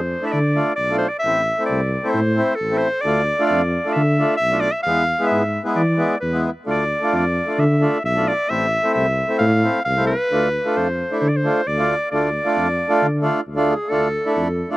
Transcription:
Already playing: F2 C5
0.22 A3 D4 E4
0.27 E5
0.32 D3 D5
0.55 A3 D4 F4
0.76 B1 D5
0.90 A3 D4 F4
0.98 C5
1.08 D5
1.19 E5
1.24 A1 A3 C4 E4
1.58 A3 C4 E4
1.66 D5
1.70 C2
2.04 A3 C4 E4
2.10 C5
2.14 A2
2.36 A3 C4 E4
2.55 A4
2.60 A1
2.70 A3 C4 E4
2.78 C5
3.01 D2 A3 D4 D5
3.06 F4
3.39 A3 D4 F4
3.46 F2 D5
3.85 A3 D4 F4
3.93 D3 E5
4.18 A3 D4 F4
4.37 E5
4.41 B1
4.51 A3 D4 F4
4.60 D5
4.72 E5
4.83 E2 G#3 B3 F5
4.88 E4
5.19 G#3 B3 E4
5.27 E5
5.31 G#2
5.64 G#3 B3 E4
5.75 E3 D5
5.97 G#3 B3 E4
6.20 E2 B4
6.32 G#3 B3 E4
6.65 D2 A3 D4 F4
6.70 D5
7.01 A3 D4 F4
7.13 F2 D5
7.46 A3 D4 F4
7.58 D3 E5
7.80 A3 D4 F4
8.04 B1 E5
8.15 A3 D4 F4
8.28 D5
8.49 A1 A3 C4 E4 E5
8.83 A3 C4 E4
8.94 C2 E5
9.28 A3 C4 E4
9.39 A2 F5
9.61 A3 C4 E4
9.85 C2 F5
9.96 A3 C4 E4
10.07 B4
10.31 D2 A3 D4 F4
10.64 A3 D4 F4
10.76 F2 C5
11.11 A3 D4 E4
11.20 D3 C5
11.28 D5
11.36 C5
11.43 A3 D4 F4
11.67 D2 D5
11.77 A3 D4 F4
12.11 D2 A3 D4 F4 D5
12.44 A3 D4 F4
12.57 F2
12.89 A3 D4 F4
13.02 D3
13.21 A3 D4 F4
13.47 D2
13.56 A3 D4 F4
13.69 G#4
13.89 D2 A3 D4 F4 A4
14.25 A3 D4 E4
14.35 F2 A4
14.70 A3 D4 F4

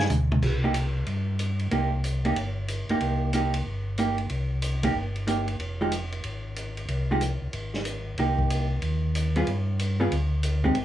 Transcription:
0.09 D2, hi-hat pedal, mid tom
0.32 mid tom
0.42 C2, kick, crash
0.64 A#3 D#4 G4
0.74 hi-hat pedal, ride
1.07 G2, ride
1.39 hi-hat pedal, ride
1.59 ride
1.71 C2 A#3 D#4 G4, ride
2.04 hi-hat pedal, ride
2.25 A#3 D#4 G4, ride
2.36 G1, ride
2.68 hi-hat pedal, ride
2.89 G1 A#3 D#4 G4, ride
3.01 C2, ride
3.33 A#3 D#4 G4, hi-hat pedal, ride
3.54 ride
3.65 G1
3.98 A#3 D#4 G4, hi-hat pedal, ride
4.18 ride
4.30 C2, ride
4.62 hi-hat pedal, ride
4.83 A#3 D#4 G4, kick, ride
4.95 G1
5.16 ride
5.27 A#3 D#4 G4, hi-hat pedal, ride
5.48 ride
5.60 F1, ride
5.81 F3 G#3 D#4 G4
5.92 hi-hat pedal, ride
6.12 ride
6.24 G#1, ride
6.56 hi-hat pedal, ride
6.77 ride
6.88 C2, ride
7.11 F3 G#3 D#4 G4
7.21 hi-hat pedal, ride
7.42 C2
7.53 G#1, ride
7.74 snare
7.85 hi-hat pedal, ride
8.18 C2 A#3 D#4 G4, ride
8.39 kick
8.50 hi-hat pedal, ride
8.82 D#2, ride
9.15 hi-hat pedal, ride
9.36 G3 B3 F4 G#4, ride
9.47 G2, ride
9.79 hi-hat pedal, ride
10.00 G3 B3 F4 G#4
10.11 D2, ride
10.43 hi-hat pedal, ride
10.64 G#3 C4 D#4 G4, kick
10.75 G#1, ride

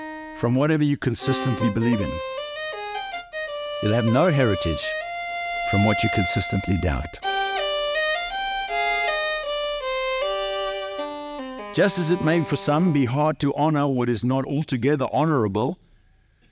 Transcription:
Already playing: D#4
1.21 C4 G4
1.61 C5
1.81 A#4
1.92 D5
2.00 C5
2.37 D5
2.56 D#5
2.74 G#4
2.95 G5
3.12 F5
3.33 D#5
3.50 D5
4.07 C5
4.25 D5
4.83 D#5
5.01 F5
7.23 G4 G5
7.59 D5
7.95 D#5
8.15 F5
8.32 G5
8.70 G#4 F5
9.08 D#5
9.45 D5
9.82 C5
10.22 G4 D5
10.98 D4
11.38 C4
11.59 G#3
11.78 G3

